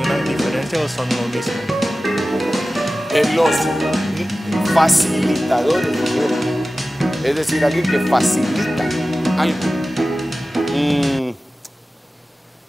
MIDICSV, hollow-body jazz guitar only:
0, 0, Header, 1, 2, 480
1, 0, Start_track
1, 0, Key_signature, 5, "minor"
1, 0, Tempo, 354191
1, 66, Time_signature, 4, 2, 24, 8
1, 15174, End_track
2, 0, Start_track
2, 0, Title_t, "Hollow-body jazz guitar"
2, 0, Program_c, 0, 26
2, 0, Note_on_c, 0, 70, 83
2, 342, Note_off_c, 0, 70, 0
2, 1829, Note_on_c, 0, 70, 84
2, 1988, Note_off_c, 0, 70, 0
2, 2013, Note_on_c, 0, 71, 87
2, 2295, Note_off_c, 0, 71, 0
2, 2297, Note_on_c, 0, 73, 102
2, 2461, Note_off_c, 0, 73, 0
2, 2472, Note_on_c, 0, 70, 88
2, 2761, Note_off_c, 0, 70, 0
2, 2767, Note_on_c, 0, 68, 87
2, 2936, Note_off_c, 0, 68, 0
2, 2949, Note_on_c, 0, 69, 83
2, 3242, Note_off_c, 0, 69, 0
2, 3258, Note_on_c, 0, 71, 87
2, 3421, Note_off_c, 0, 71, 0
2, 3439, Note_on_c, 0, 72, 80
2, 3727, Note_off_c, 0, 72, 0
2, 3739, Note_on_c, 0, 74, 100
2, 3922, Note_off_c, 0, 74, 0
2, 3922, Note_on_c, 0, 73, 98
2, 4206, Note_off_c, 0, 73, 0
2, 4211, Note_on_c, 0, 75, 101
2, 4389, Note_off_c, 0, 75, 0
2, 4389, Note_on_c, 0, 78, 93
2, 4676, Note_off_c, 0, 78, 0
2, 4682, Note_on_c, 0, 80, 120
2, 4852, Note_off_c, 0, 80, 0
2, 4878, Note_on_c, 0, 79, 96
2, 5163, Note_on_c, 0, 75, 106
2, 5166, Note_off_c, 0, 79, 0
2, 5268, Note_off_c, 0, 75, 0
2, 6123, Note_on_c, 0, 54, 64
2, 6135, Note_on_c, 0, 59, 59
2, 6135, Note_on_c, 0, 63, 67
2, 6280, Note_off_c, 0, 54, 0
2, 6287, Note_off_c, 0, 59, 0
2, 6287, Note_off_c, 0, 63, 0
2, 7079, Note_on_c, 0, 54, 62
2, 7095, Note_on_c, 0, 59, 63
2, 7097, Note_on_c, 0, 63, 70
2, 7238, Note_off_c, 0, 54, 0
2, 7246, Note_off_c, 0, 59, 0
2, 7248, Note_off_c, 0, 63, 0
2, 9496, Note_on_c, 0, 54, 65
2, 9507, Note_on_c, 0, 59, 63
2, 9511, Note_on_c, 0, 63, 72
2, 9647, Note_off_c, 0, 54, 0
2, 9653, Note_off_c, 0, 59, 0
2, 9655, Note_off_c, 0, 63, 0
2, 11116, Note_on_c, 0, 54, 49
2, 11125, Note_on_c, 0, 63, 58
2, 11126, Note_on_c, 0, 59, 51
2, 11384, Note_off_c, 0, 54, 0
2, 11388, Note_off_c, 0, 63, 0
2, 11389, Note_off_c, 0, 59, 0
2, 12542, Note_on_c, 0, 54, 67
2, 12548, Note_on_c, 0, 59, 67
2, 12554, Note_on_c, 0, 63, 74
2, 12818, Note_off_c, 0, 54, 0
2, 12821, Note_off_c, 0, 59, 0
2, 12824, Note_off_c, 0, 63, 0
2, 13031, Note_on_c, 0, 54, 53
2, 13040, Note_on_c, 0, 59, 64
2, 13050, Note_on_c, 0, 63, 66
2, 13302, Note_off_c, 0, 54, 0
2, 13307, Note_off_c, 0, 59, 0
2, 13312, Note_off_c, 0, 63, 0
2, 13512, Note_on_c, 0, 59, 63
2, 13522, Note_on_c, 0, 64, 63
2, 13527, Note_on_c, 0, 68, 63
2, 13783, Note_off_c, 0, 59, 0
2, 13788, Note_off_c, 0, 64, 0
2, 13791, Note_off_c, 0, 68, 0
2, 14299, Note_on_c, 0, 59, 62
2, 14310, Note_on_c, 0, 64, 65
2, 14320, Note_on_c, 0, 68, 69
2, 14451, Note_off_c, 0, 59, 0
2, 14457, Note_off_c, 0, 64, 0
2, 14461, Note_off_c, 0, 68, 0
2, 15174, End_track
0, 0, End_of_file